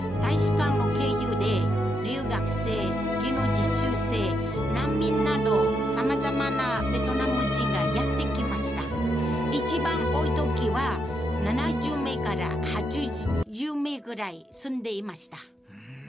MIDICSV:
0, 0, Header, 1, 13, 480
1, 0, Start_track
1, 0, Tempo, 1061947
1, 51, Time_signature, 4, 2, 24, 8
1, 1010, Tempo, 1117318
1, 1490, Tempo, 1188119
1, 1970, Tempo, 1113173
1, 2930, Tempo, 1083032
1, 5883, End_track
2, 0, Start_track
2, 0, Title_t, "Violin section"
2, 0, Program_c, 0, 48
2, 0, Note_on_c, 0, 83, 63
2, 49, Note_off_c, 0, 83, 0
2, 50, Note_on_c, 0, 80, 74
2, 163, Note_off_c, 0, 80, 0
2, 171, Note_on_c, 0, 83, 62
2, 287, Note_on_c, 0, 80, 70
2, 291, Note_off_c, 0, 83, 0
2, 408, Note_off_c, 0, 80, 0
2, 410, Note_on_c, 0, 83, 65
2, 527, Note_on_c, 0, 80, 79
2, 529, Note_off_c, 0, 83, 0
2, 639, Note_off_c, 0, 80, 0
2, 643, Note_on_c, 0, 83, 67
2, 764, Note_on_c, 0, 80, 62
2, 765, Note_off_c, 0, 83, 0
2, 884, Note_on_c, 0, 83, 58
2, 887, Note_off_c, 0, 80, 0
2, 1005, Note_on_c, 0, 80, 73
2, 1008, Note_off_c, 0, 83, 0
2, 1117, Note_off_c, 0, 80, 0
2, 1123, Note_on_c, 0, 83, 67
2, 1242, Note_on_c, 0, 80, 64
2, 1246, Note_off_c, 0, 83, 0
2, 1364, Note_on_c, 0, 83, 70
2, 1366, Note_off_c, 0, 80, 0
2, 1480, Note_on_c, 0, 80, 78
2, 1489, Note_off_c, 0, 83, 0
2, 1594, Note_off_c, 0, 80, 0
2, 1602, Note_on_c, 0, 83, 67
2, 1726, Note_off_c, 0, 83, 0
2, 1726, Note_on_c, 0, 80, 71
2, 1850, Note_off_c, 0, 80, 0
2, 1850, Note_on_c, 0, 83, 73
2, 1970, Note_off_c, 0, 83, 0
2, 1970, Note_on_c, 0, 85, 75
2, 2086, Note_off_c, 0, 85, 0
2, 2094, Note_on_c, 0, 81, 66
2, 2213, Note_on_c, 0, 85, 66
2, 2215, Note_off_c, 0, 81, 0
2, 2334, Note_off_c, 0, 85, 0
2, 2334, Note_on_c, 0, 81, 69
2, 2453, Note_on_c, 0, 85, 74
2, 2455, Note_off_c, 0, 81, 0
2, 2566, Note_off_c, 0, 85, 0
2, 2577, Note_on_c, 0, 81, 65
2, 2694, Note_on_c, 0, 85, 67
2, 2696, Note_off_c, 0, 81, 0
2, 2813, Note_off_c, 0, 85, 0
2, 2815, Note_on_c, 0, 81, 57
2, 2931, Note_on_c, 0, 85, 72
2, 2932, Note_off_c, 0, 81, 0
2, 3043, Note_off_c, 0, 85, 0
2, 3049, Note_on_c, 0, 81, 64
2, 3166, Note_on_c, 0, 85, 60
2, 3170, Note_off_c, 0, 81, 0
2, 3288, Note_off_c, 0, 85, 0
2, 3291, Note_on_c, 0, 81, 66
2, 3407, Note_on_c, 0, 85, 76
2, 3410, Note_off_c, 0, 81, 0
2, 3519, Note_off_c, 0, 85, 0
2, 3526, Note_on_c, 0, 81, 69
2, 3643, Note_on_c, 0, 85, 65
2, 3646, Note_off_c, 0, 81, 0
2, 3764, Note_off_c, 0, 85, 0
2, 3770, Note_on_c, 0, 81, 62
2, 3885, Note_on_c, 0, 83, 77
2, 3886, Note_off_c, 0, 81, 0
2, 3995, Note_off_c, 0, 83, 0
2, 4003, Note_on_c, 0, 81, 63
2, 4122, Note_off_c, 0, 81, 0
2, 4131, Note_on_c, 0, 83, 65
2, 4245, Note_on_c, 0, 81, 61
2, 4247, Note_off_c, 0, 83, 0
2, 4365, Note_off_c, 0, 81, 0
2, 4365, Note_on_c, 0, 83, 70
2, 4477, Note_off_c, 0, 83, 0
2, 4482, Note_on_c, 0, 81, 61
2, 4603, Note_off_c, 0, 81, 0
2, 4607, Note_on_c, 0, 83, 55
2, 4724, Note_off_c, 0, 83, 0
2, 4729, Note_on_c, 0, 81, 63
2, 4844, Note_off_c, 0, 81, 0
2, 4850, Note_on_c, 0, 83, 68
2, 4956, Note_off_c, 0, 83, 0
2, 4966, Note_on_c, 0, 81, 64
2, 5081, Note_off_c, 0, 81, 0
2, 5088, Note_on_c, 0, 83, 56
2, 5201, Note_on_c, 0, 81, 57
2, 5203, Note_off_c, 0, 83, 0
2, 5320, Note_off_c, 0, 81, 0
2, 5321, Note_on_c, 0, 83, 65
2, 5433, Note_off_c, 0, 83, 0
2, 5445, Note_on_c, 0, 81, 59
2, 5564, Note_off_c, 0, 81, 0
2, 5568, Note_on_c, 0, 83, 63
2, 5687, Note_off_c, 0, 83, 0
2, 5687, Note_on_c, 0, 81, 68
2, 5808, Note_off_c, 0, 81, 0
2, 5808, Note_on_c, 0, 83, 74
2, 5883, Note_off_c, 0, 83, 0
2, 5883, End_track
3, 0, Start_track
3, 0, Title_t, "Flute"
3, 0, Program_c, 1, 73
3, 0, Note_on_c, 1, 81, 103
3, 50, Note_on_c, 1, 80, 100
3, 57, Note_off_c, 1, 81, 0
3, 630, Note_off_c, 1, 80, 0
3, 768, Note_on_c, 1, 78, 91
3, 922, Note_off_c, 1, 78, 0
3, 1007, Note_on_c, 1, 76, 103
3, 1972, Note_on_c, 1, 81, 106
3, 1978, Note_off_c, 1, 76, 0
3, 2594, Note_off_c, 1, 81, 0
3, 2692, Note_on_c, 1, 88, 105
3, 2930, Note_on_c, 1, 87, 105
3, 2937, Note_off_c, 1, 88, 0
3, 3648, Note_on_c, 1, 85, 97
3, 3655, Note_off_c, 1, 87, 0
3, 3802, Note_off_c, 1, 85, 0
3, 3886, Note_on_c, 1, 83, 102
3, 4601, Note_on_c, 1, 81, 90
3, 4608, Note_off_c, 1, 83, 0
3, 4841, Note_on_c, 1, 83, 83
3, 4848, Note_off_c, 1, 81, 0
3, 5562, Note_off_c, 1, 83, 0
3, 5808, Note_on_c, 1, 71, 78
3, 5883, Note_off_c, 1, 71, 0
3, 5883, End_track
4, 0, Start_track
4, 0, Title_t, "Violin section"
4, 0, Program_c, 2, 48
4, 0, Note_on_c, 2, 81, 90
4, 50, Note_on_c, 2, 80, 87
4, 51, Note_off_c, 2, 81, 0
4, 764, Note_on_c, 2, 78, 81
4, 767, Note_off_c, 2, 80, 0
4, 1004, Note_off_c, 2, 78, 0
4, 1006, Note_on_c, 2, 76, 87
4, 1969, Note_off_c, 2, 76, 0
4, 1970, Note_on_c, 2, 81, 102
4, 2680, Note_off_c, 2, 81, 0
4, 2693, Note_on_c, 2, 88, 99
4, 2930, Note_off_c, 2, 88, 0
4, 2933, Note_on_c, 2, 87, 101
4, 3648, Note_on_c, 2, 85, 101
4, 3649, Note_off_c, 2, 87, 0
4, 3879, Note_off_c, 2, 85, 0
4, 3881, Note_on_c, 2, 83, 102
4, 4603, Note_off_c, 2, 83, 0
4, 4603, Note_on_c, 2, 81, 80
4, 4834, Note_on_c, 2, 83, 83
4, 4841, Note_off_c, 2, 81, 0
4, 5558, Note_off_c, 2, 83, 0
4, 5805, Note_on_c, 2, 71, 81
4, 5883, Note_off_c, 2, 71, 0
4, 5883, End_track
5, 0, Start_track
5, 0, Title_t, "Oboe"
5, 0, Program_c, 3, 68
5, 51, Note_on_c, 3, 76, 87
5, 993, Note_off_c, 3, 76, 0
5, 1004, Note_on_c, 3, 76, 85
5, 1952, Note_off_c, 3, 76, 0
5, 1971, Note_on_c, 3, 76, 89
5, 3749, Note_off_c, 3, 76, 0
5, 3883, Note_on_c, 3, 78, 84
5, 4823, Note_off_c, 3, 78, 0
5, 4843, Note_on_c, 3, 78, 85
5, 5809, Note_on_c, 3, 76, 76
5, 5816, Note_off_c, 3, 78, 0
5, 5883, Note_off_c, 3, 76, 0
5, 5883, End_track
6, 0, Start_track
6, 0, Title_t, "Clarinet"
6, 0, Program_c, 4, 71
6, 45, Note_on_c, 4, 68, 104
6, 763, Note_on_c, 4, 66, 82
6, 770, Note_off_c, 4, 68, 0
6, 922, Note_off_c, 4, 66, 0
6, 1011, Note_on_c, 4, 64, 98
6, 1955, Note_off_c, 4, 64, 0
6, 1972, Note_on_c, 4, 69, 110
6, 2699, Note_on_c, 4, 76, 85
6, 2705, Note_off_c, 4, 69, 0
6, 2937, Note_on_c, 4, 75, 106
6, 2944, Note_off_c, 4, 76, 0
6, 3650, Note_on_c, 4, 73, 90
6, 3657, Note_off_c, 4, 75, 0
6, 3803, Note_off_c, 4, 73, 0
6, 3884, Note_on_c, 4, 71, 110
6, 4606, Note_on_c, 4, 69, 80
6, 4613, Note_off_c, 4, 71, 0
6, 4846, Note_on_c, 4, 71, 92
6, 4853, Note_off_c, 4, 69, 0
6, 5564, Note_off_c, 4, 71, 0
6, 5806, Note_on_c, 4, 59, 80
6, 5883, Note_off_c, 4, 59, 0
6, 5883, End_track
7, 0, Start_track
7, 0, Title_t, "Viola section"
7, 0, Program_c, 5, 48
7, 0, Note_on_c, 5, 69, 113
7, 48, Note_on_c, 5, 68, 127
7, 51, Note_off_c, 5, 69, 0
7, 752, Note_off_c, 5, 68, 0
7, 769, Note_on_c, 5, 66, 108
7, 1011, Note_off_c, 5, 66, 0
7, 1014, Note_on_c, 5, 64, 127
7, 1971, Note_on_c, 5, 69, 127
7, 1973, Note_off_c, 5, 64, 0
7, 2693, Note_on_c, 5, 76, 110
7, 2695, Note_off_c, 5, 69, 0
7, 2925, Note_off_c, 5, 76, 0
7, 2931, Note_on_c, 5, 75, 127
7, 3647, Note_on_c, 5, 73, 105
7, 3648, Note_off_c, 5, 75, 0
7, 3878, Note_off_c, 5, 73, 0
7, 3883, Note_on_c, 5, 71, 121
7, 4604, Note_off_c, 5, 71, 0
7, 4607, Note_on_c, 5, 69, 100
7, 4843, Note_off_c, 5, 69, 0
7, 4844, Note_on_c, 5, 71, 104
7, 5564, Note_off_c, 5, 71, 0
7, 5806, Note_on_c, 5, 59, 98
7, 5883, Note_off_c, 5, 59, 0
7, 5883, End_track
8, 0, Start_track
8, 0, Title_t, "French horn section"
8, 0, Program_c, 6, 60
8, 48, Note_on_c, 6, 59, 101
8, 48, Note_on_c, 6, 64, 92
8, 991, Note_off_c, 6, 59, 0
8, 991, Note_off_c, 6, 64, 0
8, 1004, Note_on_c, 6, 59, 82
8, 1005, Note_on_c, 6, 64, 91
8, 1952, Note_off_c, 6, 59, 0
8, 1952, Note_off_c, 6, 64, 0
8, 1967, Note_on_c, 6, 57, 91
8, 1970, Note_on_c, 6, 64, 96
8, 3801, Note_off_c, 6, 57, 0
8, 3801, Note_off_c, 6, 64, 0
8, 3876, Note_on_c, 6, 66, 89
8, 3877, Note_on_c, 6, 57, 94
8, 4820, Note_off_c, 6, 57, 0
8, 4820, Note_off_c, 6, 66, 0
8, 4833, Note_on_c, 6, 66, 80
8, 4837, Note_on_c, 6, 57, 86
8, 5785, Note_off_c, 6, 66, 0
8, 5787, Note_off_c, 6, 57, 0
8, 5802, Note_on_c, 6, 64, 86
8, 5805, Note_on_c, 6, 56, 88
8, 5883, Note_off_c, 6, 56, 0
8, 5883, Note_off_c, 6, 64, 0
8, 5883, End_track
9, 0, Start_track
9, 0, Title_t, "Harp"
9, 0, Program_c, 7, 46
9, 0, Note_on_c, 7, 42, 80
9, 0, Note_on_c, 7, 57, 58
9, 0, Note_on_c, 7, 59, 58
9, 0, Note_on_c, 7, 75, 66
9, 0, Note_on_c, 7, 78, 68
9, 54, Note_on_c, 7, 44, 81
9, 59, Note_off_c, 7, 57, 0
9, 73, Note_off_c, 7, 42, 0
9, 73, Note_off_c, 7, 75, 0
9, 73, Note_off_c, 7, 78, 0
9, 289, Note_off_c, 7, 59, 0
9, 295, Note_on_c, 7, 59, 66
9, 529, Note_on_c, 7, 76, 65
9, 768, Note_on_c, 7, 71, 71
9, 1007, Note_off_c, 7, 44, 0
9, 1013, Note_on_c, 7, 44, 68
9, 1245, Note_off_c, 7, 59, 0
9, 1251, Note_on_c, 7, 59, 65
9, 1487, Note_off_c, 7, 76, 0
9, 1492, Note_on_c, 7, 76, 74
9, 1725, Note_off_c, 7, 71, 0
9, 1730, Note_on_c, 7, 71, 67
9, 1970, Note_on_c, 7, 49, 86
9, 1991, Note_off_c, 7, 71, 0
9, 1992, Note_off_c, 7, 44, 0
9, 1992, Note_off_c, 7, 59, 0
9, 2214, Note_on_c, 7, 57, 62
9, 2452, Note_on_c, 7, 73, 69
9, 2687, Note_off_c, 7, 76, 0
9, 2692, Note_on_c, 7, 76, 70
9, 2925, Note_off_c, 7, 49, 0
9, 2930, Note_on_c, 7, 49, 68
9, 3163, Note_off_c, 7, 57, 0
9, 3168, Note_on_c, 7, 57, 63
9, 3404, Note_off_c, 7, 73, 0
9, 3409, Note_on_c, 7, 73, 72
9, 3642, Note_off_c, 7, 76, 0
9, 3648, Note_on_c, 7, 76, 70
9, 3884, Note_on_c, 7, 51, 77
9, 3902, Note_off_c, 7, 49, 0
9, 3902, Note_off_c, 7, 73, 0
9, 3903, Note_off_c, 7, 76, 0
9, 4117, Note_off_c, 7, 57, 0
9, 4123, Note_on_c, 7, 57, 64
9, 4367, Note_on_c, 7, 71, 57
9, 4605, Note_on_c, 7, 78, 65
9, 4836, Note_off_c, 7, 51, 0
9, 4841, Note_on_c, 7, 51, 64
9, 5073, Note_off_c, 7, 57, 0
9, 5079, Note_on_c, 7, 57, 63
9, 5316, Note_off_c, 7, 71, 0
9, 5321, Note_on_c, 7, 71, 71
9, 5557, Note_off_c, 7, 78, 0
9, 5562, Note_on_c, 7, 78, 62
9, 5807, Note_on_c, 7, 52, 72
9, 5826, Note_off_c, 7, 51, 0
9, 5826, Note_off_c, 7, 57, 0
9, 5826, Note_off_c, 7, 78, 0
9, 5883, Note_off_c, 7, 52, 0
9, 5883, Note_off_c, 7, 71, 0
9, 5883, End_track
10, 0, Start_track
10, 0, Title_t, "Bassoon"
10, 0, Program_c, 8, 70
10, 55, Note_on_c, 8, 59, 86
10, 994, Note_off_c, 8, 59, 0
10, 1007, Note_on_c, 8, 59, 84
10, 1953, Note_off_c, 8, 59, 0
10, 1969, Note_on_c, 8, 57, 89
10, 3748, Note_off_c, 8, 57, 0
10, 3881, Note_on_c, 8, 57, 89
10, 4822, Note_off_c, 8, 57, 0
10, 4842, Note_on_c, 8, 57, 78
10, 5789, Note_off_c, 8, 57, 0
10, 5811, Note_on_c, 8, 56, 80
10, 5883, Note_off_c, 8, 56, 0
10, 5883, End_track
11, 0, Start_track
11, 0, Title_t, "Timpani"
11, 0, Program_c, 10, 47
11, 5804, Note_on_c, 10, 40, 90
11, 5883, Note_off_c, 10, 40, 0
11, 5883, End_track
12, 0, Start_track
12, 0, Title_t, "Cello section"
12, 0, Program_c, 11, 48
12, 49, Note_on_c, 11, 44, 97
12, 473, Note_off_c, 11, 44, 0
12, 528, Note_on_c, 11, 44, 86
12, 952, Note_off_c, 11, 44, 0
12, 1009, Note_on_c, 11, 44, 89
12, 1433, Note_off_c, 11, 44, 0
12, 1490, Note_on_c, 11, 44, 92
12, 1915, Note_off_c, 11, 44, 0
12, 1973, Note_on_c, 11, 37, 94
12, 2400, Note_off_c, 11, 37, 0
12, 2455, Note_on_c, 11, 37, 87
12, 2875, Note_off_c, 11, 37, 0
12, 2934, Note_on_c, 11, 37, 87
12, 3355, Note_off_c, 11, 37, 0
12, 3412, Note_on_c, 11, 37, 94
12, 3829, Note_off_c, 11, 37, 0
12, 3881, Note_on_c, 11, 39, 91
12, 4305, Note_off_c, 11, 39, 0
12, 4363, Note_on_c, 11, 39, 77
12, 4785, Note_off_c, 11, 39, 0
12, 4838, Note_on_c, 11, 39, 77
12, 5260, Note_off_c, 11, 39, 0
12, 5319, Note_on_c, 11, 39, 77
12, 5749, Note_off_c, 11, 39, 0
12, 5805, Note_on_c, 11, 40, 88
12, 5883, Note_off_c, 11, 40, 0
12, 5883, End_track
13, 0, Start_track
13, 0, Title_t, "Double bass section"
13, 0, Program_c, 12, 48
13, 51, Note_on_c, 12, 32, 103
13, 474, Note_off_c, 12, 32, 0
13, 529, Note_on_c, 12, 32, 87
13, 953, Note_off_c, 12, 32, 0
13, 1009, Note_on_c, 12, 32, 92
13, 1433, Note_off_c, 12, 32, 0
13, 1489, Note_on_c, 12, 32, 94
13, 1914, Note_off_c, 12, 32, 0
13, 1972, Note_on_c, 12, 37, 101
13, 2399, Note_off_c, 12, 37, 0
13, 2457, Note_on_c, 12, 37, 83
13, 2876, Note_off_c, 12, 37, 0
13, 2929, Note_on_c, 12, 37, 82
13, 3353, Note_off_c, 12, 37, 0
13, 3408, Note_on_c, 12, 37, 75
13, 3827, Note_off_c, 12, 37, 0
13, 3882, Note_on_c, 12, 39, 95
13, 4305, Note_off_c, 12, 39, 0
13, 4363, Note_on_c, 12, 39, 80
13, 4786, Note_off_c, 12, 39, 0
13, 4840, Note_on_c, 12, 39, 89
13, 5261, Note_off_c, 12, 39, 0
13, 5316, Note_on_c, 12, 39, 88
13, 5748, Note_off_c, 12, 39, 0
13, 5807, Note_on_c, 12, 28, 94
13, 5883, Note_off_c, 12, 28, 0
13, 5883, End_track
0, 0, End_of_file